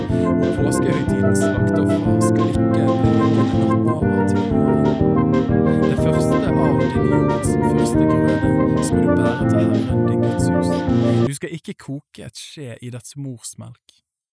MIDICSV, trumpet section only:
0, 0, Header, 1, 2, 480
1, 0, Start_track
1, 0, Key_signature, -2, "major"
1, 0, Tempo, 326619
1, 132, Time_signature, 6, 3, 24, 8
1, 16562, End_track
2, 0, Start_track
2, 0, Title_t, "Trumpet section"
2, 0, Program_c, 0, 61
2, 371, Note_on_c, 0, 72, 39
2, 458, Note_off_c, 0, 72, 0
2, 614, Note_on_c, 0, 72, 43
2, 700, Note_off_c, 0, 72, 0
2, 1090, Note_on_c, 0, 72, 40
2, 1177, Note_off_c, 0, 72, 0
2, 1327, Note_on_c, 0, 72, 41
2, 1416, Note_off_c, 0, 72, 0
2, 1807, Note_on_c, 0, 76, 40
2, 1895, Note_off_c, 0, 76, 0
2, 2065, Note_on_c, 0, 76, 41
2, 2149, Note_off_c, 0, 76, 0
2, 2540, Note_on_c, 0, 76, 45
2, 2625, Note_off_c, 0, 76, 0
2, 2773, Note_on_c, 0, 76, 39
2, 2860, Note_off_c, 0, 76, 0
2, 3248, Note_on_c, 0, 72, 42
2, 3336, Note_off_c, 0, 72, 0
2, 3502, Note_on_c, 0, 72, 45
2, 3587, Note_off_c, 0, 72, 0
2, 3991, Note_on_c, 0, 72, 43
2, 4074, Note_off_c, 0, 72, 0
2, 4218, Note_on_c, 0, 72, 43
2, 4304, Note_off_c, 0, 72, 0
2, 4700, Note_on_c, 0, 72, 45
2, 4786, Note_off_c, 0, 72, 0
2, 4955, Note_on_c, 0, 72, 48
2, 5038, Note_off_c, 0, 72, 0
2, 5424, Note_on_c, 0, 72, 49
2, 5509, Note_off_c, 0, 72, 0
2, 5681, Note_on_c, 0, 72, 44
2, 5762, Note_off_c, 0, 72, 0
2, 6144, Note_on_c, 0, 70, 46
2, 6229, Note_off_c, 0, 70, 0
2, 6384, Note_on_c, 0, 70, 51
2, 6469, Note_off_c, 0, 70, 0
2, 6868, Note_on_c, 0, 70, 53
2, 6952, Note_off_c, 0, 70, 0
2, 7108, Note_on_c, 0, 70, 50
2, 7193, Note_off_c, 0, 70, 0
2, 7576, Note_on_c, 0, 72, 52
2, 7663, Note_off_c, 0, 72, 0
2, 7827, Note_on_c, 0, 72, 50
2, 7911, Note_off_c, 0, 72, 0
2, 8311, Note_on_c, 0, 72, 52
2, 8395, Note_off_c, 0, 72, 0
2, 8544, Note_on_c, 0, 72, 53
2, 8629, Note_off_c, 0, 72, 0
2, 9009, Note_on_c, 0, 72, 54
2, 9098, Note_off_c, 0, 72, 0
2, 9256, Note_on_c, 0, 72, 52
2, 9344, Note_off_c, 0, 72, 0
2, 9734, Note_on_c, 0, 72, 57
2, 9822, Note_off_c, 0, 72, 0
2, 9978, Note_on_c, 0, 72, 53
2, 10065, Note_off_c, 0, 72, 0
2, 10450, Note_on_c, 0, 70, 53
2, 10539, Note_off_c, 0, 70, 0
2, 10706, Note_on_c, 0, 70, 53
2, 10791, Note_off_c, 0, 70, 0
2, 11181, Note_on_c, 0, 70, 58
2, 11267, Note_off_c, 0, 70, 0
2, 11405, Note_on_c, 0, 70, 52
2, 11494, Note_off_c, 0, 70, 0
2, 11891, Note_on_c, 0, 72, 54
2, 11979, Note_off_c, 0, 72, 0
2, 12136, Note_on_c, 0, 72, 49
2, 12223, Note_off_c, 0, 72, 0
2, 12624, Note_on_c, 0, 72, 53
2, 12710, Note_off_c, 0, 72, 0
2, 12870, Note_on_c, 0, 72, 49
2, 12954, Note_off_c, 0, 72, 0
2, 13336, Note_on_c, 0, 74, 44
2, 13423, Note_off_c, 0, 74, 0
2, 13564, Note_on_c, 0, 74, 46
2, 13653, Note_off_c, 0, 74, 0
2, 14030, Note_on_c, 0, 75, 43
2, 14123, Note_off_c, 0, 75, 0
2, 14261, Note_on_c, 0, 75, 42
2, 14356, Note_off_c, 0, 75, 0
2, 14764, Note_on_c, 0, 74, 42
2, 14853, Note_off_c, 0, 74, 0
2, 15002, Note_on_c, 0, 74, 43
2, 15092, Note_off_c, 0, 74, 0
2, 15481, Note_on_c, 0, 74, 40
2, 15571, Note_off_c, 0, 74, 0
2, 15708, Note_on_c, 0, 74, 39
2, 15801, Note_off_c, 0, 74, 0
2, 16211, Note_on_c, 0, 74, 39
2, 16298, Note_off_c, 0, 74, 0
2, 16463, Note_on_c, 0, 74, 40
2, 16548, Note_off_c, 0, 74, 0
2, 16562, End_track
0, 0, End_of_file